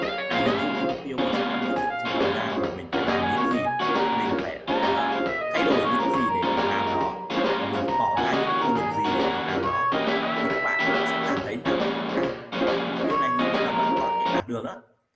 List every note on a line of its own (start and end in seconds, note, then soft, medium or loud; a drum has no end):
0.02 0.26 F#2 medium
0.02 0.17 F5 loud
0.02 kick medium
0.02 snare soft
0.02 closed hi-hat medium
0.18 0.31 C#5 medium
0.31 0.43 F2 medium
0.31 0.44 A#2 medium
0.31 0.45 G#3 medium
0.31 0.45 C#4 medium
0.31 0.45 F4 medium
0.31 0.35 G#4 soft
0.31 0.35 C5 soft
0.31 0.46 F5 medium
0.31 closed hi-hat medium
0.38 0.46 C#4 medium
0.38 0.46 F4 medium
0.38 0.46 G#4 medium
0.38 0.46 C5 medium
0.45 0.82 F#2 medium
0.45 0.79 A#2 medium
0.45 0.79 G#3 medium
0.45 0.79 C#4 medium
0.45 0.80 F4 medium
0.45 0.89 F5 medium
0.45 kick medium
0.45 snare loud
0.45 closed hi-hat medium
0.74 0.78 G#4 soft
0.74 0.79 C5 soft
0.74 closed hi-hat medium
0.81 0.89 C#4 medium
0.81 0.89 F4 medium
0.81 0.90 G#4 medium
0.81 0.90 C5 medium
0.89 1.13 A#1 medium
0.89 kick loud
0.89 closed hi-hat medium
1.18 1.30 C#2 medium
1.18 1.31 A#2 medium
1.18 1.31 G#3 medium
1.18 1.25 C#4 medium
1.18 1.32 C#4 medium
1.18 1.26 F4 medium
1.18 1.32 F4 medium
1.18 1.26 G#4 medium
1.18 1.26 C5 medium
1.18 kick medium
1.18 closed hi-hat medium
1.32 1.57 D#2 medium
1.32 1.66 A#2 medium
1.32 1.66 G#3 medium
1.32 1.67 C#4 medium
1.32 1.67 F4 medium
1.32 1.47 F5 medium
1.32 snare loud
1.32 closed hi-hat medium
1.47 1.76 F5 medium
1.61 1.74 F#2 medium
1.61 1.65 G#4 soft
1.61 1.66 C5 soft
1.61 closed hi-hat medium
1.69 1.77 C#4 medium
1.69 1.77 F4 medium
1.69 1.77 G#4 medium
1.69 1.77 C5 medium
1.76 2.01 A#2 medium
1.76 1.90 G#5 medium
1.76 kick medium
1.76 closed hi-hat medium
1.90 2.14 F5 medium
2.05 2.18 F#2 medium
2.05 2.19 A#2 medium
2.05 2.20 G#3 medium
2.05 2.20 C#4 medium
2.05 2.20 F4 medium
2.05 2.09 G#4 soft
2.05 2.10 C5 soft
2.05 closed hi-hat medium
2.13 2.20 C#4 medium
2.13 2.21 F4 medium
2.13 2.21 G#4 medium
2.13 2.21 C5 medium
2.20 2.44 F2 medium
2.20 2.54 A#2 medium
2.20 2.54 G#3 medium
2.20 2.54 C#4 medium
2.20 2.54 F4 medium
2.20 snare loud
2.20 closed hi-hat medium
2.49 2.61 C#2 medium
2.49 2.53 G#4 soft
2.49 2.54 D#5 soft
2.49 closed hi-hat medium
2.56 2.64 C#4 medium
2.56 2.64 F4 medium
2.56 2.64 G#4 medium
2.56 2.65 C5 medium
2.63 2.88 D#2 loud
2.63 kick loud
2.63 closed hi-hat medium
2.93 3.07 D#3 medium
2.93 3.07 A#3 medium
2.93 3.00 C#4 medium
2.93 3.07 C#4 medium
2.93 3.00 F4 medium
2.93 3.08 F#4 medium
2.93 3.01 F#4 medium
2.93 3.01 A#4 medium
2.93 kick medium
2.93 snare soft
2.93 closed hi-hat medium
3.07 3.32 C3 medium
3.07 3.41 D#3 medium
3.07 3.42 A#3 medium
3.07 3.42 C#4 medium
3.07 3.42 F#4 medium
3.07 3.24 D#5 medium
3.07 snare loud
3.07 closed hi-hat medium
3.23 3.37 G#5 medium
3.36 3.49 G#2 medium
3.36 3.40 F#4 soft
3.36 3.41 A#4 soft
3.36 3.54 C#5 medium
3.36 closed hi-hat medium
3.43 3.51 C#4 medium
3.43 3.51 F4 medium
3.43 3.51 F#4 medium
3.43 3.52 A#4 medium
3.51 3.76 C3 medium
3.51 3.68 D#5 loud
3.51 kick medium
3.51 closed hi-hat medium
3.67 3.81 G#5 medium
3.80 3.93 A#2 medium
3.80 3.94 D#3 medium
3.80 3.94 A#3 medium
3.80 3.95 C#4 medium
3.80 3.95 F#4 medium
3.80 3.84 F#4 soft
3.80 3.85 A#4 soft
3.80 3.98 C#5 medium
3.80 closed hi-hat medium
3.88 3.95 C#4 medium
3.88 3.95 F4 medium
3.88 3.95 F#4 medium
3.88 3.96 A#4 medium
3.95 4.29 D#3 medium
3.95 4.29 A#3 medium
3.95 4.29 C#4 medium
3.95 4.29 F#4 medium
3.95 4.24 A#4 loud
3.95 snare loud
3.95 closed hi-hat medium
4.24 4.28 F#4 soft
4.24 4.28 G#4 soft
4.24 snare soft
4.24 closed hi-hat medium
4.31 4.38 C#4 medium
4.31 4.39 F4 medium
4.31 4.39 F#4 medium
4.31 4.39 A#4 medium
4.39 4.63 A#1 medium
4.39 kick loud
4.39 closed hi-hat medium
4.68 4.80 C#2 medium
4.68 4.81 A#2 medium
4.68 4.82 G#3 medium
4.68 4.75 C#4 medium
4.68 4.82 C#4 medium
4.68 4.83 F4 medium
4.68 4.75 F4 medium
4.68 4.76 G#4 medium
4.68 4.76 C5 medium
4.68 5.00 A#5 medium
4.68 kick medium
4.68 snare soft
4.68 closed hi-hat medium
4.82 5.07 D#2 medium
4.82 5.16 A#2 medium
4.82 5.16 G#3 medium
4.82 5.16 C#4 medium
4.82 5.17 F4 medium
4.82 snare loud
4.82 closed hi-hat medium
4.98 5.14 G#5 medium
5.11 5.24 F#2 medium
5.11 5.15 G#4 soft
5.11 5.16 C5 soft
5.11 5.29 F5 medium
5.11 closed hi-hat medium
5.18 5.26 C#4 medium
5.18 5.26 F4 medium
5.18 5.26 G#4 medium
5.18 5.27 C5 medium
5.26 5.50 A#2 medium
5.26 5.44 E5 medium
5.26 kick loud
5.26 closed hi-hat medium
5.42 5.56 D#5 medium
5.55 5.68 F#2 medium
5.55 5.68 A#2 medium
5.55 5.68 G#3 medium
5.55 5.69 C#4 medium
5.55 5.69 F4 medium
5.55 5.59 G#4 soft
5.55 5.59 C5 soft
5.55 5.70 F5 medium
5.55 closed hi-hat medium
5.61 5.69 C#4 medium
5.61 5.70 F4 medium
5.61 5.70 G#4 medium
5.61 5.70 C5 medium
5.69 5.95 F2 medium
5.69 6.03 A#2 medium
5.69 6.03 G#3 medium
5.69 6.03 C#4 medium
5.69 6.04 F4 medium
5.69 5.87 D#5 medium
5.69 snare loud
5.69 closed hi-hat medium
5.85 6.01 C#5 medium
5.98 6.11 C#2 medium
5.98 6.02 G#4 soft
5.98 6.16 A#4 loud
5.98 6.03 C5 soft
5.98 closed hi-hat medium
6.05 6.13 C#4 medium
6.05 6.13 F4 medium
6.05 6.13 G#4 medium
6.05 6.14 C5 medium
6.14 6.38 A#1 medium
6.14 6.28 C#5 loud
6.14 kick loud
6.14 closed hi-hat medium
6.29 6.43 A#4 medium
6.42 6.55 D#2 medium
6.42 6.56 A#2 medium
6.42 6.57 G#3 medium
6.42 6.50 C#4 medium
6.42 6.57 C#4 medium
6.42 6.50 F4 medium
6.42 6.57 F4 medium
6.42 6.50 G#4 medium
6.42 7.28 A#4 medium
6.42 6.50 C5 medium
6.42 kick medium
6.42 snare soft
6.42 closed hi-hat medium
6.57 6.82 F#2 medium
6.57 6.91 A#2 medium
6.57 6.91 G#3 medium
6.57 6.91 C#4 medium
6.57 6.92 F4 medium
6.57 snare loud
6.57 closed hi-hat medium
6.85 6.99 D#2 medium
6.85 6.90 G#4 soft
6.85 6.90 D#5 soft
6.85 closed hi-hat medium
6.93 7.01 C#4 medium
6.93 7.01 F4 medium
6.93 7.01 G#4 medium
6.93 7.01 D#5 medium
7.01 7.25 F#2 medium
7.01 kick loud
7.01 closed hi-hat medium
7.29 7.42 F2 medium
7.29 7.44 A#2 medium
7.29 7.44 G#3 medium
7.29 7.44 C#4 medium
7.29 7.44 F4 medium
7.29 7.33 G#4 soft
7.29 7.34 C5 medium
7.29 closed hi-hat medium
7.36 7.44 C#4 medium
7.36 7.44 F4 medium
7.36 7.44 G#4 medium
7.36 7.45 C5 loud
7.44 7.81 F#2 medium
7.44 7.78 A#2 medium
7.44 7.78 G#3 medium
7.44 7.78 C#4 medium
7.44 7.79 F4 medium
7.44 7.72 A#5 medium
7.44 snare loud
7.44 closed hi-hat medium
7.73 7.77 G#4 medium
7.73 7.78 C5 medium
7.73 7.87 F5 medium
7.73 closed hi-hat medium
7.81 7.88 C#4 medium
7.81 7.88 F4 medium
7.81 7.89 G#4 medium
7.81 7.89 C5 medium
7.88 8.12 D#2 medium
7.88 8.19 A#5 loud
7.88 kick loud
7.88 closed hi-hat medium
8.17 8.29 F#2 medium
8.17 8.31 D#3 medium
8.17 8.31 A#3 medium
8.17 8.31 C#4 medium
8.17 8.25 C#4 medium
8.17 8.25 F4 medium
8.17 8.32 F#4 loud
8.17 8.25 F#4 medium
8.17 8.25 A#4 medium
8.17 8.31 G#5 medium
8.17 kick medium
8.17 closed hi-hat medium
8.32 8.56 G#2 medium
8.32 8.65 D#3 medium
8.32 8.66 A#3 medium
8.32 8.66 C#4 medium
8.32 8.66 F#4 medium
8.32 8.49 D#5 medium
8.32 snare loud
8.32 closed hi-hat medium
8.47 8.63 C#5 medium
8.61 8.73 C3 medium
8.61 8.65 F#4 soft
8.61 8.78 A#4 medium
8.61 8.65 A#4 soft
8.61 closed hi-hat medium
8.68 8.75 C#4 medium
8.68 8.76 F4 medium
8.68 8.76 F#4 medium
8.68 8.76 A#4 medium
8.75 8.99 D#3 medium
8.75 8.92 G#4 medium
8.75 kick medium
8.75 snare soft
8.75 closed hi-hat medium
8.91 9.33 A#4 loud
9.05 9.17 C3 medium
9.05 9.19 D#3 medium
9.05 9.19 A#3 medium
9.05 9.20 C#4 medium
9.05 9.19 F#4 medium
9.05 9.08 F#4 soft
9.05 9.09 A#4 soft
9.05 closed hi-hat medium
9.12 9.19 C#4 medium
9.12 9.20 F4 medium
9.12 9.20 F#4 medium
9.12 9.20 C5 medium
9.19 9.44 A#2 medium
9.19 9.53 D#3 medium
9.19 9.53 A#3 medium
9.19 9.53 C#4 medium
9.19 9.54 F#4 medium
9.19 snare loud
9.19 closed hi-hat medium
9.48 9.60 F#2 medium
9.48 9.52 F#4 soft
9.48 9.53 A#4 soft
9.48 snare soft
9.48 closed hi-hat medium
9.55 9.63 C#4 medium
9.55 9.63 F4 medium
9.55 9.63 F#4 medium
9.55 9.63 A#4 medium
9.63 9.87 E1 loud
9.63 9.91 C#5 loud
9.63 kick loud
9.63 closed hi-hat medium
9.92 10.04 A1 medium
9.92 10.05 E3 medium
9.92 10.06 A#3 medium
9.92 9.99 C#4 medium
9.92 10.06 C#4 medium
9.92 9.99 F#4 medium
9.92 10.07 G4 medium
9.92 9.99 G4 medium
9.92 10.00 A#4 medium
9.92 10.09 D#5 medium
9.92 kick medium
9.92 closed hi-hat medium
10.06 10.30 C#2 medium
10.06 10.40 E3 medium
10.06 10.40 A#3 medium
10.06 10.40 C#4 medium
10.06 10.40 G4 medium
10.06 10.21 E5 medium
10.06 snare loud
10.06 closed hi-hat medium
10.22 11.48 E5 loud
10.35 10.47 A1 medium
10.35 10.39 G4 soft
10.35 10.40 A4 soft
10.35 snare soft
10.35 closed hi-hat medium
10.43 10.50 C#4 medium
10.43 10.50 F#4 soft
10.43 10.50 G4 medium
10.43 10.51 A#4 medium
10.50 10.74 C#2 medium
10.50 kick loud
10.50 snare soft
10.50 closed hi-hat medium
10.79 10.91 A#1 medium
10.79 10.92 E3 medium
10.79 10.93 A#3 medium
10.79 10.93 C#4 medium
10.79 10.82 G4 soft
10.79 10.93 G4 medium
10.79 10.83 A#4 soft
10.79 closed hi-hat medium
10.86 10.93 C#4 medium
10.86 10.94 F#4 medium
10.86 10.94 G4 medium
10.86 10.94 A#4 medium
10.93 11.29 C#2 medium
10.93 11.26 E3 medium
10.93 11.27 A#3 medium
10.93 11.27 C#4 medium
10.93 11.27 G4 medium
10.93 snare loud
10.93 closed hi-hat medium
11.22 11.26 G4 soft
11.22 11.26 A#4 medium
11.22 snare soft
11.22 closed hi-hat medium
11.29 11.37 C#4 medium
11.29 11.37 F#4 medium
11.29 11.37 G4 medium
11.29 11.37 C#5 medium
11.37 11.61 A#1 medium
11.37 kick loud
11.37 closed hi-hat medium
11.65 11.78 C#2 medium
11.65 11.79 A#2 medium
11.65 11.80 F3 medium
11.65 11.80 G#3 medium
11.65 11.80 C#4 medium
11.65 11.73 C#4 medium
11.65 11.73 F4 medium
11.65 11.74 G#4 medium
11.65 11.74 C5 medium
11.65 kick medium
11.65 snare soft
11.65 closed hi-hat medium
11.79 12.05 D#2 medium
11.79 12.14 A#2 medium
11.79 12.14 F3 medium
11.79 12.14 G#3 medium
11.79 12.14 C#4 medium
11.79 snare loud
11.79 closed hi-hat medium
12.09 12.21 F#2 medium
12.09 12.13 G#4 medium
12.09 12.14 C5 medium
12.09 snare soft
12.09 closed hi-hat medium
12.16 12.23 C#4 medium
12.16 12.24 F4 medium
12.16 12.24 G#4 medium
12.16 12.24 C5 medium
12.23 12.48 A#2 medium
12.23 kick loud
12.23 snare soft
12.23 closed hi-hat medium
12.52 12.64 F#2 medium
12.52 12.65 A#2 medium
12.52 12.66 F3 medium
12.52 12.66 G#3 medium
12.52 12.67 C#4 medium
12.52 12.56 G#4 soft
12.52 12.57 C5 soft
12.52 closed hi-hat medium
12.60 12.67 C#4 medium
12.60 12.67 F4 medium
12.60 12.68 G#4 medium
12.60 12.68 C5 loud
12.66 12.91 F2 medium
12.66 13.00 A#2 medium
12.66 13.00 F3 medium
12.66 13.00 G#3 medium
12.66 13.01 C#4 medium
12.66 snare loud
12.66 closed hi-hat medium
12.95 13.08 C#2 medium
12.95 12.99 G#4 soft
12.95 13.00 C5 medium
12.95 snare soft
12.95 closed hi-hat medium
13.02 13.10 C#4 medium
13.02 13.10 F4 medium
13.02 13.11 G#4 medium
13.02 13.11 D#5 medium
13.10 13.34 A#1 medium
13.10 13.42 C#5 loud
13.10 kick loud
13.10 closed hi-hat medium
13.39 13.51 D#2 medium
13.39 13.52 A#2 medium
13.39 13.53 F3 medium
13.39 13.53 G#3 medium
13.39 13.54 C#4 medium
13.39 13.46 C#4 medium
13.39 13.47 F4 medium
13.39 13.47 G#4 medium
13.39 13.47 C5 medium
13.39 13.54 D#5 medium
13.39 kick medium
13.39 snare soft
13.39 closed hi-hat medium
13.53 13.78 F#2 medium
13.53 13.87 A#2 medium
13.53 13.87 F3 medium
13.53 13.87 G#3 medium
13.53 13.87 C#4 medium
13.53 13.70 D#5 loud
13.53 snare loud
13.53 closed hi-hat medium
13.69 14.40 A#4 loud
13.82 13.95 D#2 medium
13.82 13.86 G#4 soft
13.82 13.87 D#5 soft
13.82 closed hi-hat medium
13.90 13.97 C#4 medium
13.90 13.97 F4 medium
13.90 13.98 G#4 medium
13.90 13.98 C5 medium
13.96 14.21 F#2 medium
13.96 kick loud
13.96 snare soft
13.96 closed hi-hat medium
14.25 14.38 F2 medium
14.25 14.38 A#2 medium
14.25 14.39 F3 medium
14.25 14.39 G#3 medium
14.25 14.39 C#4 medium
14.25 14.29 G#4 soft
14.25 14.30 C5 soft
14.25 14.39 A#5 medium
14.25 closed hi-hat medium
14.33 14.40 C#4 medium
14.33 14.40 F4 medium
14.33 14.40 G#4 medium
14.33 14.40 C5 medium